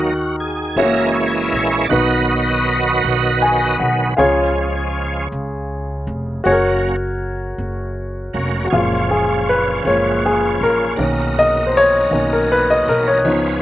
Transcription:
Already playing: upright bass D#2, tonewheel organ D#3 F#3 A#3, grand piano D#3 D#4 F#4 A#4
0.00 tonewheel organ F#4
0.40 tonewheel organ G#4
0.76 upright bass F#1, tonewheel organ E3 G#3 A#3 C#4 E4 A#4, grand piano G#3 C#4 E4 F#4 C#5
0.83 grand piano A#3
1.07 tonewheel organ D#5
1.15 tonewheel organ C#5
1.53 upright bass A#1, tonewheel organ C#5
1.84 tonewheel organ D5
1.88 upright bass B1, grand piano B2 D#4 F#4, tonewheel organ D#3 F#3 B3 F#4 B4 D#5
1.93 grand piano B4
3.05 upright bass B1
3.42 grand piano G#5
3.80 upright bass B1, grand piano F#5
4.17 upright bass C#2, grand piano C#3 F4 G#4 C#5, tonewheel organ F3 G#3 C#4
5.32 upright bass C#2
6.07 upright bass F1
6.44 upright bass F#1, tonewheel organ F#3 A#3 C#4, grand piano F#4 G#4 C#5
6.52 grand piano A#4
7.58 upright bass F#1
8.34 upright bass F1, tonewheel organ F#3 A#3 C#4
8.65 grand piano F#4
8.70 upright bass F#1, grand piano A#2 F3 G#3 F4, tonewheel organ F3 C#4 F4 G#4
8.78 tonewheel organ C#5
9.11 grand piano G#4
9.49 grand piano B4
9.84 upright bass F#1, grand piano F3 G#3 A#3 C#5
10.25 grand piano G#4
10.61 upright bass A#1, grand piano A#4
10.96 upright bass B1, tonewheel organ B2 F#3 D4 A#4, grand piano D#3 A#3 C#4
11.02 tonewheel organ D#4
11.39 grand piano D#5
11.67 grand piano C5
11.77 grand piano C#5
12.10 upright bass B1, grand piano D#3 A#3 C#4
12.33 grand piano A#4
12.52 grand piano B4
12.70 grand piano D#5
12.87 upright bass B1, grand piano A#4
13.08 grand piano C#5
13.24 upright bass C#2, grand piano F3 B3 D#4, tonewheel organ G#3 C#4 F4 B4

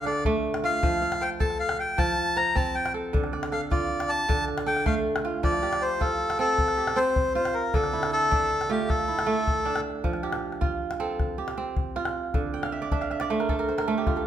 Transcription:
Already playing: kora D3 F4
0.06 kora A4, melodica D5, calabash click
0.25 kora A3, calabash thump
0.54 calabash click
0.64 kora F4, melodica F5
0.83 kora F3, calabash thump
1.02 kora F5
1.12 calabash click
1.21 kora C5, melodica G5
1.40 kora A4, melodica A5, calabash thump
1.50 calabash click
1.60 melodica F5
1.69 calabash click
1.79 melodica G5, calabash click
1.98 kora F3, melodica A5, calabash thump
2.36 kora C5, melodica A#5, calabash click
2.55 kora C4, melodica A5, calabash thump
2.75 melodica G5
2.86 calabash click
2.94 kora A4
3.13 kora D3, calabash thump, calabash click
3.24 calabash click
3.33 kora D5, calabash click
3.43 calabash click
3.52 kora A4, melodica F5, calabash click
3.71 kora F4, melodica D5, calabash thump, calabash click
4.00 calabash click
4.09 melodica A5, calabash click
4.29 kora D3, calabash thump
4.48 calabash click
4.58 calabash click
4.66 kora A4, melodica G5
4.77 calabash click
4.86 kora A3, melodica F5, calabash thump, calabash click
5.16 calabash click
5.25 kora F4, calabash click
5.43 kora F3, melodica D5, calabash thump, calabash click
5.53 calabash click
5.63 kora G4, calabash click
5.73 calabash click
5.81 melodica C5
6.00 kora F4, melodica A4, calabash thump
6.30 calabash click
6.39 kora C4 A4, melodica A4
6.58 calabash thump, calabash click
6.68 calabash click
6.77 kora G4
6.87 calabash click
6.96 kora C4, melodica C5
7.16 calabash thump
7.35 kora F4, melodica C5
7.45 calabash click
7.54 melodica A#4
7.74 kora D3, melodica A4, calabash thump, calabash click
7.84 calabash click
7.93 kora E4, calabash click
8.03 calabash click
8.12 melodica A4
8.23 calabash click
8.31 kora D4, calabash thump
8.61 calabash click
8.69 kora A3 F4, melodica G4
8.88 melodica A4, calabash thump, calabash click
8.99 calabash click
9.08 kora E4
9.19 calabash click
9.26 kora A3
9.47 calabash thump
9.65 kora D4, calabash click
9.76 calabash click
10.04 kora F3, calabash thump, calabash click
10.13 calabash click
10.23 kora G4, calabash click
10.33 calabash click
10.52 calabash click
10.61 kora F4, calabash thump
10.91 calabash click
11.00 kora C4 A4
11.20 calabash thump, calabash click
11.38 kora G4
11.48 calabash click
11.58 kora C4
11.77 calabash thump
11.96 kora F4, calabash click
12.05 calabash click
12.34 kora D3, calabash thump
12.54 kora G5
12.63 kora F5, calabash click
12.72 kora E5
12.82 kora D5
12.92 kora D4 E5, calabash thump
13.01 kora F5, calabash click
13.11 kora E5, calabash click
13.20 kora D5, calabash click
13.30 kora A3 C5, calabash click
13.40 kora A#4, calabash click
13.49 kora A4, calabash thump
13.59 kora A#4, calabash click
13.69 kora C5, calabash click
13.78 kora A#4, calabash click
13.88 kora A3 A4
13.98 kora G4
14.07 kora F4, calabash thump, calabash click
14.16 kora A4, calabash click

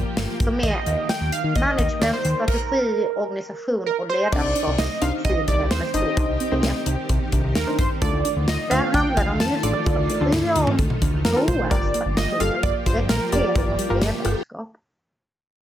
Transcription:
Already playing: string machine F3 A#3 G4
0.17 analog synth bass G1, snare, closed hi-hat
0.40 analog synth bass G1, kick, closed hi-hat
0.63 analog synth bass D#2, string machine D#3, analog polysynth D#5, kick, closed hi-hat
0.86 analog synth bass D#2, closed hi-hat
1.09 analog polysynth G5, snare, closed hi-hat
1.21 analog synth bass D#2
1.32 analog polysynth F5, closed hi-hat
1.44 analog synth bass D#3
1.55 analog synth bass D#2, analog polysynth D#5, kick, closed hi-hat
1.79 analog synth bass D#2, kick, closed hi-hat
2.02 analog synth bass D#2, analog polysynth D5, snare, closed hi-hat
2.13 analog polysynth C5
2.25 analog synth bass D#2, closed hi-hat
2.48 analog polysynth A#4, kick, crash
3.86 analog polysynth A#4
4.09 analog polysynth C5
4.32 analog synth bass C2, string machine D#3 C4 G4, synth arpeggio sound C4, synth pluck D4 D#4 C5, analog polysynth D5, kick, crash
4.44 analog synth bass C2
4.56 synth arpeggio sound D4, closed hi-hat
4.67 analog synth bass C2
4.78 analog synth bass C2, synth arpeggio sound D#4, analog polysynth D#5, snare, closed hi-hat
5.02 analog synth bass C2, synth arpeggio sound C4, synth pluck D4 D#4 C5, analog polysynth F5, closed hi-hat
5.25 analog synth bass C2, synth arpeggio sound D4, analog polysynth D#5, kick, closed hi-hat
5.48 analog synth bass C2, synth arpeggio sound D#4, analog polysynth D5, kick, closed hi-hat
5.59 analog synth bass C2
5.71 analog synth bass D#2, synth arpeggio sound C4, analog polysynth C5, snare, closed hi-hat
5.94 analog synth bass G1, synth pluck D4 D#4 C5, synth arpeggio sound D4, analog polysynth D#5, closed hi-hat
6.17 analog synth bass C2, synth pluck D4 D#4 C5, synth arpeggio sound D#4, kick, closed hi-hat
6.29 analog synth bass C2
6.40 synth arpeggio sound C4, closed hi-hat
6.52 analog synth bass C2, synth pluck C4 D#4 C5
6.63 analog synth bass C2, synth arpeggio sound D4, snare, closed hi-hat
6.86 analog synth bass C2, synth arpeggio sound D#4, closed hi-hat
7.09 analog synth bass C2, synth arpeggio sound C4, kick, closed hi-hat
7.32 analog synth bass C2, synth arpeggio sound D4, kick, closed hi-hat
7.44 analog synth bass C2
7.55 analog synth bass D#2, synth arpeggio sound D#4, analog polysynth A#4, snare, closed hi-hat
7.67 synth pluck D4 D#4 C5
7.79 analog synth bass G1, synth arpeggio sound C4, analog polysynth C5, kick, closed hi-hat
8.02 analog synth bass D2, string machine A3 F4, synth arpeggio sound A3, synth pluck D4 F4 A4, analog polysynth D5, kick, closed hi-hat
8.13 analog synth bass D2
8.25 synth arpeggio sound D4, closed hi-hat
8.36 analog synth bass D2
8.48 analog synth bass D2, synth arpeggio sound F4, analog polysynth D#5, snare, closed hi-hat
8.71 analog synth bass D2, synth arpeggio sound A3, synth pluck D4 F4 C5, analog polysynth F5, closed hi-hat
8.94 analog synth bass D2, synth arpeggio sound D4, analog polysynth G5, kick, closed hi-hat
9.17 analog synth bass D2, synth arpeggio sound F4, analog polysynth F5, kick, closed hi-hat
9.29 analog synth bass D2
9.40 analog synth bass F2, synth arpeggio sound A3, analog polysynth A5, snare, closed hi-hat
9.63 analog synth bass A1, synth arpeggio sound D4, synth pluck D4 F4 A4, analog polysynth D5, closed hi-hat
9.86 analog synth bass D2, synth pluck D4 F4 A4, synth arpeggio sound F4, kick, closed hi-hat
9.98 analog synth bass D2
10.09 synth arpeggio sound A3, closed hi-hat
10.21 analog synth bass D2, synth pluck D4 F4 A4
10.32 analog synth bass D2, synth arpeggio sound D4, snare, closed hi-hat, mid tom
10.56 analog synth bass D2, synth arpeggio sound F4, closed hi-hat
10.67 mid tom
10.79 analog synth bass D2, synth arpeggio sound A3, kick, closed hi-hat
10.90 mid tom
11.02 analog synth bass D2, synth arpeggio sound D4, kick, closed hi-hat
11.13 analog synth bass D2
11.25 analog synth bass F2, synth arpeggio sound F4, analog polysynth A#4, snare, closed hi-hat
11.36 synth pluck D4 F4 A4
11.48 analog synth bass A1, synth arpeggio sound A3, analog polysynth C5, kick, closed hi-hat, mid tom
11.71 analog synth bass G1, string machine F3 A#3 G4, synth arpeggio sound G3, synth pluck F4 G4 A#4, analog polysynth D5, kick, closed hi-hat
11.83 analog synth bass G1
11.94 synth arpeggio sound A#3, closed hi-hat
12.06 analog synth bass G1
12.17 analog synth bass G1, synth arpeggio sound F4, analog polysynth D#5, snare, closed hi-hat
12.40 analog synth bass G1, synth arpeggio sound G3, synth pluck F4 G4 A4, analog polysynth F5, closed hi-hat
12.63 analog synth bass G1, synth arpeggio sound A#3, analog polysynth D5, kick, closed hi-hat
12.86 analog synth bass G1, synth arpeggio sound F4, analog polysynth C5, kick, closed hi-hat
12.98 analog synth bass G1
13.09 analog synth bass A#1, synth arpeggio sound G3, analog polysynth A#4, snare, closed hi-hat
13.32 analog synth bass F1, synth arpeggio sound A#3, synth pluck F4 G4 A#4, analog polysynth D5, closed hi-hat
13.56 analog synth bass G1, synth arpeggio sound F4, synth pluck F4 G4 A#4, kick, closed hi-hat
13.67 analog synth bass G1
13.79 synth arpeggio sound G3, closed hi-hat
13.90 analog synth bass G1, synth pluck F4 G4 A#4
14.02 analog synth bass G1, synth arpeggio sound A#3, snare, closed hi-hat
14.25 analog synth bass G1, synth arpeggio sound F4, closed hi-hat, cowbell

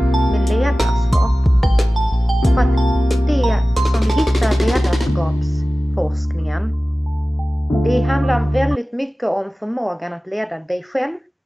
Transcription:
Already playing: analog synth bass C2, grand piano C3 A#3 F4
0.14 synth bell A5
0.31 analog synth bass C2
0.47 closed hi-hat
0.80 analog synth bass A#1, synth bell A#5, snare
1.13 analog synth bass C2, synth bell C6, kick, closed hi-hat
1.46 kick
1.63 analog synth bass A1, synth bell G5, kick, cross-stick
1.79 snare, closed hi-hat
1.96 synth bell A5
2.12 analog synth bass A#1
2.29 synth bell G5
2.42 analog synth bass C2, grand piano C3 A#3, kick, closed hi-hat
2.47 grand piano F4
2.77 synth bell A5
2.95 analog synth bass C2
3.11 snare, closed hi-hat
3.44 analog synth bass A#1, synth bell A#5
3.76 analog synth bass C2, synth bell C6, snare, closed hi-hat
3.85 snare
3.94 snare
4.02 snare
4.09 synth bell A5, snare
4.18 snare
4.27 analog synth bass C2, snare
4.35 snare
4.42 snare, closed hi-hat
4.51 snare
4.60 snare
4.68 snare
4.75 analog synth bass C2, snare
4.84 snare
4.93 snare
5.01 snare
5.06 analog synth bass D2, grand piano D3 A3, synth bell D6
5.11 grand piano F4
5.41 synth bell C6
5.59 synth bell D6
6.07 synth bell D6
6.25 synth bell C6
6.40 synth bell D6
6.73 synth bell C6
7.06 synth bell A5
7.39 synth bell G5
7.70 analog synth bass D2, grand piano D3 A3
7.74 grand piano F4
8.22 synth bell D6
8.71 synth bell D6

